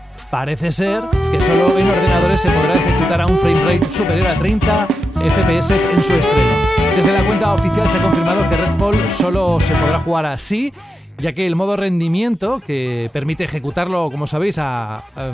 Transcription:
0.86 tenor saxophone E4
1.13 picked electric bass E1, tenor saxophone G4, kick, closed hi-hat
1.26 closed hi-hat
1.39 clean electric guitar G3 D4 F#4 B4, tenor saxophone G4, kick, closed hi-hat
1.52 muted picked electric bass stroke, snare, closed hi-hat
1.67 muted picked electric bass stroke, snare
1.80 picked electric bass B1, clean electric guitar G3 D4 F#4 B4, closed hi-hat
1.93 tenor saxophone A4, open hi-hat
2.07 picked electric bass B1, clean electric guitar G3 D4 F#4 C#5, kick, snare, closed hi-hat
2.20 picked electric bass D2, closed hi-hat
2.34 kick
2.47 picked electric bass E2, clean electric guitar G3 D4 F#4 B4, tenor saxophone A4, kick, snare, closed hi-hat
2.62 snare, closed hi-hat
2.74 clean electric guitar G3 D4 F#4 B4, muted picked electric bass stroke, snare
2.88 picked electric bass B1, clean electric guitar G3 D4 F#4 B4, kick, snare, closed hi-hat
3.01 tenor saxophone E4, open hi-hat
3.14 picked electric bass F#1, closed hi-hat
3.28 tenor saxophone G4, kick, closed hi-hat
3.41 picked electric bass E1, snare, closed hi-hat
3.54 clean electric guitar G3 D4 F#4 C#5, closed hi-hat
3.67 picked electric bass G1, snare, closed hi-hat
3.82 snare
3.94 clean electric guitar G3 D4 F#4 B4, muted picked electric bass stroke, closed hi-hat
4.09 picked electric bass G1, closed hi-hat
4.21 clean electric guitar G3 D4 F#4 C#5, kick, closed hi-hat
4.35 picked electric bass D2, closed hi-hat
4.49 kick, snare
4.61 picked electric bass E2, clean electric guitar G3 D4 F#4 C#5, kick, closed hi-hat
4.76 snare, closed hi-hat
4.90 snare
5.03 kick
5.16 picked electric bass E2, tenor saxophone E4, open hi-hat
5.29 picked electric bass F#1, clean electric guitar G3 D4 F#4 B4, kick, closed hi-hat
5.43 picked electric bass E1, kick, closed hi-hat
5.57 closed hi-hat
5.69 clean electric guitar G3 D4 F#4 B4, tenor saxophone G4, kick, closed hi-hat
5.83 muted picked electric bass stroke, snare, closed hi-hat
5.97 muted picked electric bass stroke, snare
6.10 picked electric bass B1, clean electric guitar G3 D4 F#4 B4, tenor saxophone G4, closed hi-hat
6.23 tenor saxophone A4, open hi-hat
6.37 picked electric bass B1, clean electric guitar G3 D4 F#4 C#5, kick, snare, closed hi-hat
6.50 picked electric bass D2, closed hi-hat
6.64 kick, closed hi-hat
6.77 picked electric bass E2, clean electric guitar G3 D4 F#4 B4, kick, snare, closed hi-hat
6.91 tenor saxophone G4, snare, closed hi-hat
7.04 clean electric guitar G3 D4 F#4 B4, muted picked electric bass stroke, snare
7.17 picked electric bass B1, clean electric guitar G3 D4 F#4 B4, kick, snare, closed hi-hat
7.31 tenor saxophone E4, open hi-hat
7.44 picked electric bass G1, closed hi-hat
7.58 picked electric bass A1, kick, closed hi-hat
7.71 picked electric bass A1, snare, closed hi-hat
7.84 clean electric guitar G3 C#4 E4 C#5, kick, closed hi-hat
7.98 picked electric bass A1, snare, closed hi-hat
8.13 snare
8.25 clean electric guitar G3 C#4 E4 B4, muted picked electric bass stroke, closed hi-hat
8.39 picked electric bass C#2, closed hi-hat
8.52 clean electric guitar G3 C#4 E4 C#5, kick, closed hi-hat
8.65 picked electric bass E2, closed hi-hat
8.79 kick, snare, closed hi-hat
8.92 picked electric bass A2, clean electric guitar G3 C#4 E4 C#5, kick, closed hi-hat
9.07 snare, closed hi-hat
9.20 snare
9.34 kick, closed hi-hat
9.47 picked electric bass A1, open hi-hat
9.59 picked electric bass F#1, clean electric guitar G3 C#4 E4 B4, kick, closed hi-hat
9.73 picked electric bass E1, clean electric guitar G3 D4 F#4 B4, tenor saxophone E4, kick, crash

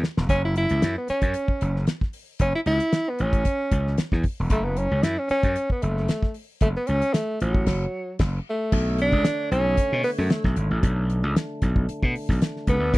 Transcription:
0.04 snare
0.17 slap bass E1, snare
0.29 slap bass F#1, tenor saxophone C#4, kick, closed hi-hat
0.45 tenor saxophone E4
0.56 tenor saxophone E4, closed hi-hat
0.69 slap bass C#2, closed hi-hat
0.82 slap bass F#2, snare, closed hi-hat
0.98 tenor saxophone B3
1.08 tenor saxophone C#4, muted slap bass stroke, snare, closed hi-hat
1.21 slap bass F#2, kick, closed hi-hat
1.34 closed hi-hat
1.48 kick
1.61 slap bass F#1, closed hi-hat
1.76 snare
1.87 snare, closed hi-hat
2.01 kick, snare
2.13 open hi-hat
2.39 slap bass F#1, tenor saxophone C#4, kick, closed hi-hat
2.55 tenor saxophone E4
2.66 slap bass C#2, tenor saxophone E4, closed hi-hat
2.80 closed hi-hat
2.93 snare, closed hi-hat
3.09 tenor saxophone B3
3.19 slap bass A1, tenor saxophone C#4, closed hi-hat
3.33 kick, closed hi-hat
3.45 kick, closed hi-hat
3.72 slap bass C#2, kick, closed hi-hat
3.87 snare
3.98 muted slap bass stroke, snare, closed hi-hat
4.12 slap bass E2, kick, snare
4.23 kick, open hi-hat
4.40 slap bass E1
4.50 slap bass F#1, tenor saxophone A3, kick, closed hi-hat
4.64 tenor saxophone B3
4.77 tenor saxophone C#4, closed hi-hat
4.91 slap bass C#2
5.03 slap bass F#2, tenor saxophone E4, snare, closed hi-hat
5.18 tenor saxophone C#4
5.29 tenor saxophone C#4, muted slap bass stroke, snare, closed hi-hat
5.43 slap bass F#2, kick, closed hi-hat
5.56 closed hi-hat
5.70 tenor saxophone B3, kick
5.82 slap bass F#1, tenor saxophone A3, closed hi-hat
5.98 snare
6.08 snare, closed hi-hat
6.22 kick, snare
6.34 open hi-hat
6.61 slap bass F#1, tenor saxophone A3, kick, closed hi-hat
6.77 tenor saxophone B3
6.87 slap bass C#2, tenor saxophone C#4, closed hi-hat
7.02 closed hi-hat
7.13 tenor saxophone A3, snare, closed hi-hat
7.40 slap bass A1, tenor saxophone F#3, closed hi-hat
7.55 kick
7.66 slap bass F#1, kick, snare, crash
8.19 slap bass F#1, kick, snare, crash
8.50 tenor saxophone A3
8.72 slap bass B1, tonewheel organ D3 A3 C#5, kick, crash
8.98 tenor saxophone D4, closed hi-hat
9.12 slap bass C#2, kick
9.25 snare, closed hi-hat
9.51 slap bass B1, tenor saxophone C#4, closed hi-hat
9.77 kick, closed hi-hat
9.92 slap bass B2
10.03 tenor saxophone B3, open hi-hat
10.18 slap bass F#2, tenor saxophone A3, snare
10.30 snare, closed hi-hat
10.44 slap bass B1, kick, snare
10.56 slap bass G#1, closed hi-hat
10.71 slap bass A1
10.82 slap bass B1, tonewheel organ D4, kick, closed hi-hat
11.10 closed hi-hat
11.23 slap bass C#2
11.36 snare, closed hi-hat
11.62 slap bass B1, kick, snare, closed hi-hat
11.76 kick
11.89 closed hi-hat
12.03 slap bass B2, kick
12.15 open hi-hat
12.29 slap bass B1, kick, snare
12.42 snare, closed hi-hat
12.56 snare
12.67 slap bass C#2, tenor saxophone B3, kick, closed hi-hat
12.80 slap bass D2
12.92 slap bass E2, tonewheel organ D3 F#3 G#3 C#5, kick, closed hi-hat

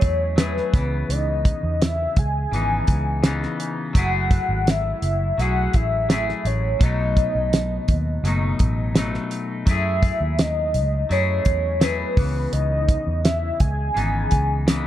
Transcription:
Already playing: clean electric guitar F#3 A3 E4 G#4, soft synth lead C#5
0.01 fingered electric bass E2, kick, closed hi-hat
0.36 clean electric guitar F#3 A3 E4 G#4, soft synth lead B4, snare, closed hi-hat
0.57 snare
0.74 fingered electric bass C#2, clean electric guitar E3 B3, kick, closed hi-hat
0.78 clean electric guitar C#3
1.09 fingered electric bass C#2, soft synth lead D#5, closed hi-hat
1.45 kick, closed hi-hat
1.63 fingered electric bass E2
1.82 soft synth lead E5, snare, closed hi-hat
2.16 fingered electric bass C#2, soft synth lead G#5, kick, closed hi-hat
2.52 fingered electric bass G#1, clean electric guitar C#3 E3 B3 D#4, closed hi-hat
2.87 fingered electric bass C#2, kick, closed hi-hat
3.23 clean electric guitar C#3 E3 B3, snare, closed hi-hat
3.27 clean electric guitar D#4
3.43 snare
3.60 closed hi-hat
3.93 fingered electric bass F#1, clean electric guitar F#3 A3, kick, closed hi-hat
3.97 clean electric guitar E4 G#4, soft synth lead F#5
4.31 kick, closed hi-hat
4.49 fingered electric bass G#1
4.67 soft synth lead E5, snare, closed hi-hat
5.02 fingered electric bass F#1, closed hi-hat
5.38 fingered electric bass B1, clean electric guitar F#3 A3 E4, soft synth lead F#5, closed hi-hat
5.42 clean electric guitar G#4
5.73 fingered electric bass A1, soft synth lead E5, kick, closed hi-hat
6.09 clean electric guitar F#3 A3 E4 G#4, snare, closed hi-hat
6.29 snare
6.45 fingered electric bass A1, soft synth lead C#5, closed hi-hat
6.79 fingered electric bass B1, clean electric guitar B2 F#3, soft synth lead D#5, kick, closed hi-hat
6.84 clean electric guitar A3 D#4
7.17 kick, closed hi-hat
7.35 fingered electric bass B1
7.53 snare, closed hi-hat
7.88 fingered electric bass D#2, kick, closed hi-hat
8.23 fingered electric bass F#1, clean electric guitar B2 F#3 A3, closed hi-hat
8.28 clean electric guitar D#4
8.59 fingered electric bass A1, kick, closed hi-hat
8.95 clean electric guitar B2 F#3 A3 D#4, snare, closed hi-hat
9.14 snare
9.31 closed hi-hat
9.66 fingered electric bass F#2, clean electric guitar F#3 A3 E4, kick, closed hi-hat
9.70 clean electric guitar G#4, soft synth lead E5
10.03 kick, closed hi-hat
10.20 fingered electric bass D#2
10.39 soft synth lead D#5, snare, closed hi-hat
10.74 fingered electric bass C#2, closed hi-hat
11.09 fingered electric bass F#2, clean electric guitar F#3 A3 E4 G#4, soft synth lead C#5, closed hi-hat
11.45 fingered electric bass E2, kick, closed hi-hat
11.80 clean electric guitar F#3 A3 E4 G#4, soft synth lead B4, snare, closed hi-hat
12.17 fingered electric bass C#2, clean electric guitar C#3 E3 B3, kick, open hi-hat
12.53 fingered electric bass C#2, soft synth lead D#5, closed hi-hat
12.89 kick, closed hi-hat
13.07 fingered electric bass E2
13.24 soft synth lead E5, snare, closed hi-hat
13.60 fingered electric bass C#2, soft synth lead G#5, kick, closed hi-hat
13.94 fingered electric bass G#1, clean electric guitar C#3 E3 B3 D#4, closed hi-hat
14.31 fingered electric bass C#2, kick, closed hi-hat
14.67 clean electric guitar C#3 E3 B3 D#4, snare, closed hi-hat

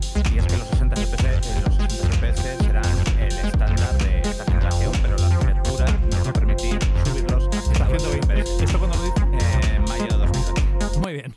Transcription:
Already playing: ambient pad F4 C5 G5
0.02 open hi-hat
0.15 sub bass C2, acid bass G#3
0.25 kick, clap
0.38 acid bass F2
0.49 sub bass F1, acid bass F2, open hi-hat
0.72 acid bass D#2, kick
0.85 sub bass F1
0.96 acid bass G#3, open hi-hat
1.19 sub bass F1, acid bass F2, kick, clap, open hi-hat
1.32 acid bass F2
1.43 sub bass F1, open hi-hat
1.56 acid bass D#2
1.66 sub bass F1, kick
1.79 acid bass G#3
1.90 open hi-hat
2.02 sub bass C2, acid bass F2
2.13 acid bass F2, kick, clap
2.37 sub bass F1, acid bass D#2, open hi-hat
2.60 acid bass G#3, kick
2.73 sub bass F1
2.83 acid bass F2, open hi-hat
2.96 acid bass F2
3.06 sub bass F1, kick, clap
3.20 acid bass D#2
3.30 sub bass F1, open hi-hat
3.43 acid bass G#3
3.54 sub bass F1, kick
3.67 acid bass F2
3.77 acid bass F2, open hi-hat
3.90 sub bass C2
4.00 acid bass D#2, kick, clap
4.24 sub bass F1, acid bass G#3, open hi-hat
4.47 acid bass F2, kick
4.60 sub bass F1, acid bass F2
4.71 open hi-hat
4.84 acid bass F3
4.94 sub bass F1, kick, clap
5.07 acid bass F2
5.18 sub bass F2, open hi-hat
5.31 acid bass F3
5.41 sub bass F1, acid bass C3, kick, closed hi-hat
5.65 acid bass D#2, open hi-hat
5.78 sub bass C2, closed hi-hat
5.88 acid bass G#3, kick, clap, closed hi-hat
5.98 ambient pad A#5
6.12 sub bass F1, acid bass F2, open hi-hat
6.24 acid bass C3, closed hi-hat
6.35 kick, closed hi-hat
6.48 sub bass F1, acid bass D#2
6.58 open hi-hat
6.71 acid bass G#3, closed hi-hat
6.81 sub bass F1, kick, clap, closed hi-hat
6.95 acid bass F2
7.05 sub bass F1, acid bass C3, open hi-hat
7.18 closed hi-hat
7.29 sub bass F1, acid bass D#2, kick, closed hi-hat
7.52 acid bass G#3, open hi-hat
7.65 sub bass C2, closed hi-hat
7.75 acid bass F2, kick, clap, closed hi-hat
7.89 acid bass C3
7.99 sub bass F1, open hi-hat
8.12 acid bass D#2, closed hi-hat
8.22 kick, closed hi-hat
8.35 sub bass F1, acid bass G#3
8.46 open hi-hat
8.59 acid bass F2, closed hi-hat
8.69 sub bass F1, acid bass C3, kick, clap, open hi-hat
8.93 sub bass F1, acid bass D#2, open hi-hat
9.06 closed hi-hat
9.16 sub bass F1, acid bass G#3, kick, closed hi-hat
9.40 acid bass F2, open hi-hat
9.53 sub bass C2, acid bass C3, closed hi-hat
9.63 kick, clap, closed hi-hat
9.76 acid bass D#2
9.87 sub bass F1, open hi-hat
9.99 acid bass G#3, closed hi-hat
10.10 kick, closed hi-hat
10.23 sub bass F1, acid bass F2
10.33 acid bass C3, open hi-hat
10.47 closed hi-hat
10.57 sub bass F1, acid bass D#2, kick, clap, closed hi-hat
10.80 sub bass F1, acid bass G#3, open hi-hat
10.93 closed hi-hat

